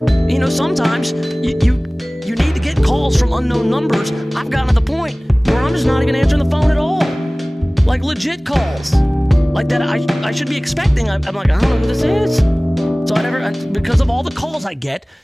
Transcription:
0.07 E2 E3 B3 A4 E5, kick, closed hi-hat
0.45 E3 B3 D4 G4 D5, closed hi-hat
0.84 finger snap, snare, closed hi-hat
1.23 A4, closed hi-hat
1.46 F2
1.61 E2, kick, closed hi-hat
2.00 B4, closed hi-hat
2.22 closed hi-hat
2.37 D2, finger snap, snare, closed hi-hat
2.76 C2 E3 B3 D4 G4 A4, kick, closed hi-hat
3.14 D2 D3 A3 E4 F4 B4, kick, closed hi-hat
3.53 D3 A3 E4 F4 A4, closed hi-hat
3.93 finger snap, snare, closed hi-hat
4.31 closed hi-hat
4.53 B1
4.69 D2, kick, closed hi-hat
5.08 closed hi-hat
5.30 kick
5.45 B1 B2 B3 D#4 A4 C#5, finger snap, snare, closed hi-hat
5.69 closed hi-hat
5.83 D#2 B2 B3 D#4 A4 B4, closed hi-hat
6.22 E2 E3 B3 D4 G4 E5, kick, closed hi-hat
6.60 E3 B3 D4 G4 E5, kick, closed hi-hat
7.00 finger snap, snare, closed hi-hat
7.39 closed hi-hat
7.61 F2
7.77 E2, kick, closed hi-hat
8.16 closed hi-hat
8.53 D2, finger snap, snare, closed hi-hat
8.77 closed hi-hat
8.91 C2 E3 B3 D4 G4 G5, kick, closed hi-hat
9.30 D2 D3 B3 E4 F4 D5, kick, closed hi-hat
9.68 D3 B3 E4 F4 D5, closed hi-hat
10.08 finger snap, snare, closed hi-hat
10.47 closed hi-hat
10.69 B1
10.84 D2, kick, closed hi-hat
11.23 closed hi-hat
11.45 kick
11.60 B1 B2 B3 D#4 A4 C#5, finger snap, snare, closed hi-hat
11.84 closed hi-hat
11.98 D#2 B2 B3 D#4 A4 D#5, closed hi-hat
12.38 E2 E3 B3 D4 G4 E5, kick, closed hi-hat
12.76 E3 B3 D4 G4 D5, closed hi-hat
13.15 finger snap, snare, closed hi-hat
13.54 closed hi-hat
13.77 F2
13.92 E2, kick, closed hi-hat
14.31 closed hi-hat
14.54 closed hi-hat

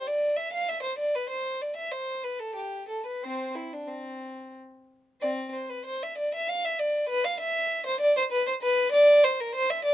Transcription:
0.07 D5
0.36 E5
0.53 F5
0.69 E5
0.83 C5
0.98 D5
1.15 B4
1.30 C5
1.61 D5
1.77 E5
1.92 C5
2.24 B4
2.39 A4
2.56 G4
2.89 A4
3.06 B4
3.23 C4 C5
3.55 E4
3.73 D4
3.88 C4
5.21 C4 D5
5.53 C5
5.69 B4
5.85 C5
6.03 E5
6.18 D5
6.35 E5
6.49 F5
6.65 E5
6.79 D5
7.09 B4
7.25 F5
7.40 E5
7.86 C5
8.01 D5
8.17 C5
8.32 B4
8.47 C5
8.62 B4
8.92 D5
9.24 C5
9.40 A#4
9.55 C5
9.70 E5
9.85 D5

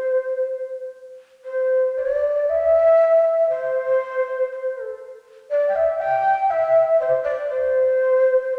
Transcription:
Already playing: C5
1.44 C5
1.97 D5
2.05 D5
2.13 D5
2.19 D5
2.29 D5
2.34 D5
2.49 E5
3.50 C5
4.52 C5
4.83 A4
5.50 D5
5.69 G5
5.75 E5
5.99 G5
6.49 E5
7.00 C5
7.23 D5
7.45 D5
7.49 C5
8.52 C5

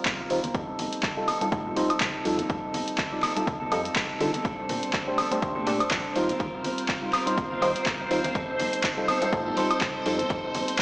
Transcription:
0.05 A#1 G3 C4 F4 A#4, kick, clap, closed hi-hat, tambourine, high conga, low conga
0.19 D#1, tambourine
0.29 D#2 G3 C4 D#4 F4 A#4 C5, open hi-hat
0.43 D#1 C4 F4 A#4, closed hi-hat, tambourine, high conga
0.54 F2 G3 C4 D#4 A4, kick, closed hi-hat
0.67 tambourine, low conga
0.79 F1, open hi-hat, tambourine, high conga
0.93 closed hi-hat, tambourine
1.02 G3 C4 D#4 A4, kick, clap, closed hi-hat
1.17 G3 D#4 F4 A4
1.27 G3 C4 D#4 A4, open hi-hat, tambourine, high conga, high woodblock
1.41 G3 D#4 F4 A4, closed hi-hat, tambourine, low conga
1.52 A2 G3 D#4 F4 A4, kick, closed hi-hat
1.65 C4 D#4 A4, tambourine, high conga
1.75 F1 G3 C4 D#4 F4 A4 C5, open hi-hat, tambourine
1.89 C2 C4 D#4 A4, closed hi-hat, tambourine, high woodblock
2.00 C2 G3 C4 D#4 A4, kick, clap, closed hi-hat, tambourine, high conga, low conga
2.16 tambourine
2.24 F2 G3 C4 D#4 F4 A4, open hi-hat
2.37 C4 D#4 A4, closed hi-hat, tambourine, high conga
2.49 F2 G3 C4 D#4 A4, kick, closed hi-hat
2.64 tambourine, low conga
2.74 F1, open hi-hat, tambourine, high conga
2.88 closed hi-hat, tambourine
2.98 G3 C4 D#4 A4, kick, clap, closed hi-hat
3.12 G3 D#4 F4 D5
3.22 G3 C4 D#4 A4, clap, open hi-hat, tambourine, high conga, high woodblock
3.35 G3 C4 D#4 F4 A4, closed hi-hat, tambourine, low conga
3.47 C2, kick, closed hi-hat
3.60 C4 D#4 A4, tambourine, high conga
3.71 F2 G3 C4 D#4 F4 A4, open hi-hat, tambourine, high woodblock
3.84 C4 D#4 A4, closed hi-hat, tambourine
3.95 G3 C4 D#4 A4, kick, clap, closed hi-hat, tambourine, high conga, low conga
4.10 tambourine
4.19 D3 G3 C4 D#4 F4 A4, open hi-hat, tambourine
4.33 C4 D#4 A4, closed hi-hat, tambourine, high conga
4.44 A#1 G3 C4 D4 A4 C5, kick, closed hi-hat
4.59 tambourine, low conga
4.69 A#2, open hi-hat, tambourine, high conga
4.83 closed hi-hat, tambourine
4.93 G3 C4 D4 A4, kick, clap, closed hi-hat
5.07 A3 D4 G4 C5, tambourine
5.17 G3 C4 D4 A4, open hi-hat, tambourine, high conga, high woodblock
5.31 A3 D4 G4 C5, closed hi-hat, tambourine, low conga
5.42 D2 A3 D4 G4 C5, kick, closed hi-hat, tambourine
5.55 C4 D4 A4, tambourine, high conga
5.66 A#2 G3 A3 C4 D4 G4 A4 D5, open hi-hat, tambourine
5.79 F2 C4 D4 A4, closed hi-hat, tambourine, high woodblock
5.90 F2 G3 C4 D4 A4, kick, clap, closed hi-hat, tambourine, high conga, low conga
6.05 tambourine
6.15 D#2 G3 C4 D#4 F4 A#4 C5, open hi-hat, tambourine
6.28 C4 F4 A#4, closed hi-hat, tambourine, high conga
6.39 D#2 G3 C4 F4 A#4, kick, closed hi-hat, tambourine
6.53 tambourine, low conga
6.64 D#1, open hi-hat, tambourine, high conga
6.78 closed hi-hat, tambourine
6.88 G3 C4 F4 A#4, kick, clap, closed hi-hat
7.02 G3 D#4 F4 F5, tambourine
7.12 G3 C4 F4 A#4, clap, open hi-hat, tambourine, high conga, high woodblock
7.26 G3 C4 D#4 F4 A#4 C5, closed hi-hat, tambourine, low conga
7.38 A#1, kick, closed hi-hat
7.50 C4 F4 A#4, tambourine, high conga
7.61 D#2 G3 C4 D#4 F4 A#4 C5, open hi-hat, tambourine, high woodblock
7.75 A#1 C4 F4 A#4, closed hi-hat, tambourine
7.86 A#1 G3 C4 F4 A#4, kick, clap, closed hi-hat, tambourine, high conga, low conga
8.00 D#1, tambourine
8.10 D#2 G3 C4 D#4 F4 A#4 C5, open hi-hat, tambourine
8.23 D#1 C4 F4 A#4, closed hi-hat, tambourine, high conga
8.35 F2 G3 C4 D#4 A4, kick, closed hi-hat, tambourine
8.48 tambourine, low conga
8.59 F1, open hi-hat, tambourine, high conga
8.73 closed hi-hat, tambourine
8.83 G3 C4 D#4 A4, kick, clap, closed hi-hat
8.97 G3 D#4 F4 A4, tambourine
9.07 G3 C4 D#4 A4, open hi-hat, tambourine, high conga, high woodblock
9.21 G3 C4 D#4 F4 A4, closed hi-hat, tambourine, low conga
9.33 A2 G3 D#4 F4 A4, kick, closed hi-hat, tambourine
9.45 C4 D#4 A4, tambourine, high conga
9.56 F1 G3 C4 D#4 F4 A4 C5, open hi-hat, tambourine
9.71 C2, closed hi-hat, tambourine, high woodblock
9.81 C2 G3 C4 D#4 A4, kick, clap, closed hi-hat, tambourine, high conga, low conga
9.95 tambourine
10.05 F2 G3 C4 D#4 F4 A4, open hi-hat, tambourine
10.18 C4 D#4 A4, closed hi-hat, tambourine, high conga
10.30 F2 G3 C4 D#4 A4, kick, closed hi-hat, tambourine
10.44 tambourine, low conga
10.55 F1, open hi-hat, tambourine, high conga
10.67 closed hi-hat, tambourine
10.78 G3

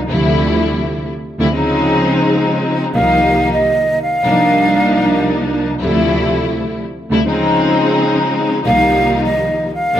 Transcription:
0.08 D2 C3 F3 G3 A3 E4
1.39 D2 C3 F3 G3 A3 E4
1.53 C#3 F3 G#3 C4 D#4
2.94 C2 D#3 F3 G3 A#3 D#4 F5
3.53 D#5
4.02 F5
4.24 C2 F3 G3 A#3 D4 D#4
5.80 D2 C3 F3 G3 A3 E4
7.11 D2 C3 F3 G3 A3 E4
7.25 C#3 F3 G#3 C4 D#4
8.66 C2 D#3 F3 G3 A#3 D#4 F5
9.25 D#5
9.74 F5
9.95 C2 F3 G3 A#3 D4

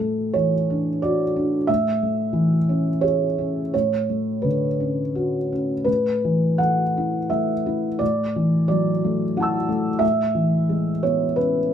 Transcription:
Already playing: A2 A4
0.00 A3
0.34 E3 C#5
0.70 D4
1.02 F#4 D5
1.36 D4
1.67 A2 E5
2.03 A3
2.33 E3
2.69 C#4
3.01 G#4 C#5
3.38 C#4
3.74 A2 C#5
4.09 A3
4.42 D3 B4
4.80 C#4
5.15 F#4
5.53 C#4
5.84 A2 B4
6.25 E3
6.58 A3 F#5
6.97 E4
7.30 A3 E5
7.66 E4
7.99 A2 D5
8.36 E3
8.68 F#3 D5
9.04 A3
9.37 E4 F#5 A5
9.43 E6
9.69 A3
9.99 A2 E5
10.35 E3
10.69 G#3
11.03 B3 C#5
11.36 C#4 B4

